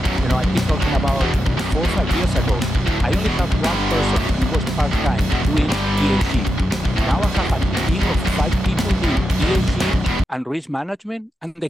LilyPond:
<<
  \new Staff \with { instrumentName = "Distorted electric guitar" } { \clef bass \time 4/4 \key b \minor \tempo 4 = 117 <b,, fis,>16 <b,, fis,>16 <b,, fis,>16 <b,, fis,>16 <b,, fis,>16 <b,, fis,>16 <d, a,>16 <b,, fis,>16 <b,, fis,>16 <e, b,>16 <b,, fis,>16 <b,, fis,>16 <b,, fis,>16 <b,, fis,>16 <e, b,>16 <b,, fis,>16 | <b,, fis,>16 <b,, fis,>16 <b,, fis,>16 <b,, fis,>16 <b,, fis,>16 <b,, fis,>16 <d, a,>16 <b,, fis,>16 <b,, fis,>16 <e, b,>16 <b,, fis,>16 <b,, fis,>16 <g, d g>4 | <b,, fis,>16 <b,, fis,>16 <b,, fis,>16 <b,, fis,>16 <b,, fis,>16 <b,, fis,>16 <d, a,>16 <b,, fis,>16 <b,, fis,>16 <e, b,>16 <b,, fis,>16 <b,, fis,>16 <g, d g>4 | <b,, fis,>16 <b,, fis,>16 <b,, fis,>16 <b,, fis,>16 <b,, fis,>16 <b,, fis,>16 <d, a,>16 <b,, fis,>16 <b,, fis,>16 <e, b,>16 <b,, fis,>16 <b,, fis,>16 <b,, fis,>16 <b,, fis,>16 <e, b,>16 <b,, fis,>16 |
<b,, fis,>16 <b,, fis,>16 <b,, fis,>16 <b,, fis,>16 <b,, fis,>16 <b,, fis,>16 <d, a,>16 <b,, fis,>16 <b,, fis,>16 <e, b,>16 <b,, fis,>16 <b,, fis,>16 <b,, fis,>16 <b,, fis,>16 <e, b,>16 <b,, fis,>16 | }
  \new Staff \with { instrumentName = "Overdriven electric guitar" } { \clef bass \time 4/4 \key b \minor <b,, fis,>16 <b,, fis,>16 <b,, fis,>16 <b,, fis,>16 <b,, fis,>16 <b,, fis,>16 <d, a,>16 <b,, fis,>16 <b,, fis,>16 <e, b,>16 <b,, fis,>16 <b,, fis,>16 <b,, fis,>16 <b,, fis,>16 <e, b,>16 <b,, fis,>16 | <b,, fis,>16 <b,, fis,>16 <b,, fis,>16 <b,, fis,>16 <b,, fis,>16 <b,, fis,>16 <d, a,>16 <b,, fis,>16 <b,, fis,>16 <e, b,>16 <b,, fis,>16 <b,, fis,>16 <g, d g>4 | <b,, fis,>16 <b,, fis,>16 <b,, fis,>16 <b,, fis,>16 <b,, fis,>16 <b,, fis,>16 <d, a,>16 <b,, fis,>16 <b,, fis,>16 <e, b,>16 <b,, fis,>16 <b,, fis,>16 <g, d g>4 | <b,, fis,>16 <b,, fis,>16 <b,, fis,>16 <b,, fis,>16 <b,, fis,>16 <b,, fis,>16 <d, a,>16 <b,, fis,>16 <b,, fis,>16 <e, b,>16 <b,, fis,>16 <b,, fis,>16 <b,, fis,>16 <b,, fis,>16 <e, b,>16 <b,, fis,>16 |
<b,, fis,>16 <b,, fis,>16 <b,, fis,>16 <b,, fis,>16 <b,, fis,>16 <b,, fis,>16 <d, a,>16 <b,, fis,>16 <b,, fis,>16 <e, b,>16 <b,, fis,>16 <b,, fis,>16 <b,, fis,>16 <b,, fis,>16 <e, b,>16 <b,, fis,>16 | }
  \new Staff \with { instrumentName = "Picked electric bass" } { \clef bass \time 4/4 \key b \minor b,,,16 b,,,16 b,,,16 b,,,16 b,,,16 b,,,16 d,,16 b,,,16 b,,,16 e,,16 b,,,16 b,,,16 b,,,16 b,,,16 e,,16 b,,,16 | b,,,16 b,,,16 b,,,16 b,,,16 b,,,16 b,,,16 d,,16 b,,,16 b,,,16 e,,16 b,,,16 b,,,16 g,,4 | b,,,16 b,,,16 b,,,16 b,,,16 b,,,16 b,,,16 d,,16 b,,,16 b,,,16 e,,16 b,,,16 b,,,16 g,,4 | b,,,16 b,,,16 b,,,16 b,,,16 b,,,16 b,,,16 d,,16 b,,,16 b,,,16 e,,16 b,,,16 b,,,16 b,,,16 b,,,16 e,,16 b,,,16 |
b,,,16 b,,,16 b,,,16 b,,,16 b,,,16 b,,,16 d,,16 b,,,16 b,,,16 e,,16 b,,,16 b,,,16 b,,,16 b,,,16 e,,16 b,,,16 | }
  \new DrumStaff \with { instrumentName = "Drums" } \drummode { \time 4/4 <cymc bd>16 bd16 <cymc bd>16 bd16 <cymc sn>16 bd16 <cymc bd>16 bd16 <cymc bd>16 bd16 <cymc bd>16 bd16 <cymc sn>16 bd16 <cymc bd>16 bd16 | <cymc bd>16 bd16 <cymc bd>16 bd16 <cymc sn>16 bd16 <cymc bd>16 bd16 <cymc bd>16 bd16 <cymc bd>16 bd16 <cymc sn>8 cymc8 | <cymc bd>16 bd16 <cymc bd>16 bd16 <cymc sn>16 bd16 <cymc bd>16 bd16 <cymc bd>16 bd16 <cymc bd>16 bd16 <cymc sn>8 cymc8 | <cymc bd>16 bd16 <cymc bd>16 bd16 <cymc sn>16 bd16 <cymc bd>16 bd16 <cymc bd>16 bd16 <cymc bd>16 bd16 <cymc sn>16 bd16 <cymc bd>16 bd16 |
<cymc bd>16 bd16 <cymc bd>16 bd16 <cymc sn>16 bd16 <cymc bd>16 bd16 <cymc bd>16 bd16 <cymc bd>16 bd16 <cymc sn>16 bd16 <cymc bd>16 bd16 | }
>>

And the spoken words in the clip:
You know, I keep talking about four or five years ago. I only have one person and it was part time doing ESG. Now I have a team of five people doing ESG and risk management, and they